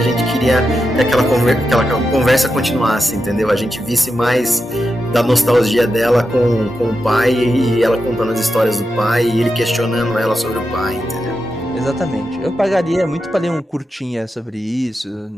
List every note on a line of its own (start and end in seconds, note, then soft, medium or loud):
0.00 0.37 A#1 medium
0.00 0.16 D4 medium
0.00 0.17 A#4 loud
0.00 0.40 D5 medium
0.00 0.17 A#5 medium
0.17 0.43 A3 medium
0.17 0.25 A#3 medium
0.17 0.25 D4 medium
0.17 0.42 F4 loud
0.17 0.43 F5 medium
0.42 0.88 D#2 medium
0.42 0.51 A#3 medium
0.42 0.69 A#3 medium
0.42 0.51 D#4 medium
0.42 0.68 G4 loud
0.42 1.44 D#5 medium
0.42 0.68 G5 medium
0.68 0.94 A3 medium
0.68 0.76 A#3 medium
0.68 0.76 D#4 medium
0.68 0.94 F4 loud
0.68 0.77 F5 medium
0.94 1.40 A1 medium
0.94 1.02 C4 medium
0.94 1.06 C4 medium
0.94 1.02 D#4 medium
0.94 1.20 A4 loud
0.94 1.20 A5 medium
1.19 1.32 A3 medium
1.19 1.27 C4 medium
1.19 1.27 D#4 medium
1.19 1.46 F4 medium
1.19 1.45 F5 medium
1.45 1.93 D2 medium
1.45 1.53 A3 medium
1.45 1.72 A#3 medium
1.45 1.54 D4 medium
1.45 1.72 G4 medium
1.45 2.50 G5 loud
1.45 1.54 G5 medium
1.72 1.80 A3 medium
1.72 1.98 A3 medium
1.72 1.80 D4 medium
1.72 1.99 F4 medium
1.72 1.98 F5 medium
1.98 2.46 D#2 medium
1.98 2.06 G3 medium
1.98 2.06 C4 medium
1.98 2.12 C4 medium
1.98 2.07 G4 medium
1.98 2.25 G5 medium
2.25 2.52 D#3 medium
2.25 2.33 G3 medium
2.25 2.33 C4 medium
2.25 2.33 C4 soft
2.25 2.52 C5 medium
2.51 3.01 F2 medium
2.51 2.94 F3 medium
2.51 2.60 A3 medium
2.51 2.61 C4 medium
2.51 2.93 D4 medium
2.51 2.93 D5 medium
2.51 3.07 F5 medium
2.80 2.88 A3 soft
2.80 2.88 C4 soft
2.94 3.07 D#3 medium
2.94 3.07 C4 medium
2.94 2.99 C5 medium
3.06 3.56 A#1 medium
3.06 3.91 D3 medium
3.06 3.90 A#3 medium
3.06 3.15 A#3 soft
3.06 3.15 D4 soft
3.06 3.89 A#4 medium
3.06 3.89 D5 medium
3.35 3.43 A#3 soft
3.35 3.43 D4 soft
3.61 4.12 A#1 medium
3.61 3.69 G3 medium
3.90 4.17 F3 soft
4.18 4.65 A#1 medium
4.18 4.65 A#2 medium
4.18 5.21 F3 medium
4.18 5.21 D4 medium
4.18 4.26 A#4 medium
4.18 4.31 A#4 soft
4.18 4.31 F5 soft
4.18 4.31 D6 soft
4.31 4.45 D5 soft
4.31 4.45 A#5 soft
4.45 4.53 F4 medium
4.45 4.58 A#4 soft
4.45 4.58 F5 soft
4.45 4.58 D6 soft
4.59 4.72 D5 soft
4.59 4.72 A#5 soft
4.71 5.18 A#1 medium
4.71 5.18 A#2 medium
4.71 4.97 G4 medium
4.71 4.84 A#4 soft
4.71 4.84 F5 soft
4.71 4.84 D6 soft
4.85 4.99 D5 soft
4.85 4.98 A#5 soft
4.98 5.24 F4 medium
4.98 5.11 A#4 soft
4.98 5.12 F5 soft
4.98 5.11 D6 soft
5.10 5.25 D5 soft
5.10 5.24 A#5 soft
5.24 5.71 A#1 medium
5.24 5.71 A#2 medium
5.24 6.30 G3 soft
5.24 5.77 D4 medium
5.24 5.51 D4 medium
5.24 5.37 A#4 soft
5.24 5.37 G5 soft
5.24 5.36 D6 soft
5.37 5.51 D5 soft
5.37 5.51 A#5 soft
5.50 5.60 F4 medium
5.50 5.64 A#4 soft
5.50 5.64 G5 soft
5.50 5.64 D6 soft
5.63 5.77 D5 soft
5.63 5.77 A#5 soft
5.76 6.23 A#1 medium
5.76 6.23 A#2 medium
5.76 6.29 D#4 medium
5.76 5.86 D#4 medium
5.76 5.90 A#4 soft
5.76 5.90 G5 soft
5.76 5.89 D6 soft
5.90 6.03 D5 soft
5.90 6.04 A#5 soft
6.04 6.12 D4 medium
6.04 6.17 A#4 soft
6.04 6.17 G5 soft
6.04 6.17 D6 soft
6.16 6.29 D5 soft
6.16 6.29 A#5 soft
6.16 6.30 A#5 soft
6.29 6.76 A1 medium
6.29 6.76 A2 medium
6.29 6.82 C4 soft
6.29 6.82 F4 soft
6.29 6.41 C5 soft
6.29 6.38 C5 medium
6.29 6.41 A5 soft
6.29 6.42 F6 soft
6.42 6.55 F5 soft
6.42 6.55 C6 soft
6.54 6.65 G4 medium
6.54 6.68 C5 soft
6.54 6.68 A5 soft
6.54 6.69 F6 soft
6.67 6.81 F5 soft
6.67 6.81 C6 soft
6.67 6.82 C6 soft
6.80 7.28 A1 medium
6.80 7.27 A2 medium
6.80 7.34 C4 medium
6.80 7.34 F4 medium
6.80 6.91 A4 medium
6.80 6.93 C5 soft
6.80 6.93 A5 soft
6.80 6.94 F6 soft
6.93 7.07 F5 soft
6.93 7.07 C6 soft
7.06 7.34 G4 medium
7.06 7.20 C5 soft
7.06 7.20 A5 soft
7.06 7.21 F6 soft
7.20 7.32 F5 soft
7.20 7.33 C6 soft
7.20 7.34 C6 soft
7.32 7.80 A#1 medium
7.32 7.79 A#2 medium
7.32 8.36 D4 medium
7.32 7.43 F4 medium
7.32 8.36 F4 medium
7.32 7.45 A#4 soft
7.32 7.45 F5 soft
7.32 7.47 D6 soft
7.46 7.59 D5 soft
7.46 7.60 A#5 soft
7.59 7.85 A4 medium
7.59 7.72 A#4 soft
7.59 7.72 F5 soft
7.59 7.74 D6 soft
7.73 7.86 D5 soft
7.73 7.86 A#5 soft
7.85 8.31 A#1 medium
7.85 8.31 A#2 medium
7.85 8.11 G4 medium
7.85 7.97 A#4 soft
7.85 7.97 F5 soft
7.85 7.97 D6 soft
7.98 8.11 D5 soft
7.98 8.11 A#5 soft
8.11 8.38 F4 medium
8.11 8.24 A#4 soft
8.11 8.24 F5 soft
8.11 8.24 D6 soft
8.24 8.37 D5 soft
8.24 8.35 A#5 soft
8.36 10.41 A#1 medium
8.36 10.41 A#2 medium
8.36 9.90 A#3 medium
8.36 9.38 F4 medium
8.36 8.63 C#5 medium
8.36 9.37 F5 medium
8.36 9.37 A#5 medium
8.64 8.72 A#4 medium
8.90 9.15 C5 medium
9.15 9.23 A#4 medium
9.41 9.94 F#4 medium
9.41 9.92 D#5 medium
9.41 9.67 D#5 medium
9.41 9.91 F#5 medium
9.41 9.92 A#5 medium
9.67 9.75 A#4 medium
9.92 10.46 C#4 medium
9.92 10.45 F4 medium
9.92 10.18 C5 medium
9.92 10.45 C#5 medium
9.92 10.45 F5 medium
9.92 10.45 C#6 medium
10.19 10.44 A#4 medium
10.44 10.98 D#2 medium
10.44 10.96 C4 medium
10.44 10.96 F#4 medium
10.44 10.72 C5 medium
10.44 10.99 D#5 medium
10.44 10.99 F#5 medium
10.44 10.99 C6 medium
10.72 10.99 F#4 medium
10.99 11.54 E1 soft
10.99 11.54 E2 soft
10.99 11.38 C#4 medium
10.99 11.07 G4 medium
10.99 11.38 A#4 soft
10.99 11.55 G5 soft
10.99 11.55 A#5 soft
10.99 11.55 C#6 soft
11.27 11.35 E4 medium
11.54 12.46 F1 soft
11.54 12.46 F2 soft
11.54 12.38 C4 medium
11.54 12.40 C4 soft
11.54 12.38 A4 soft
11.54 12.46 F5 soft
11.54 12.46 A5 soft
11.54 12.45 C6 soft
12.66 13.60 A#2 soft
12.66 13.60 C#4 soft
12.66 13.60 F4 soft
12.66 12.78 A#5 medium
12.66 13.16 C#6 soft
12.94 13.06 F5 medium
13.20 13.60 C#5 soft
13.20 13.32 F#5 medium
13.20 13.60 C#6 soft
13.47 13.60 F5 medium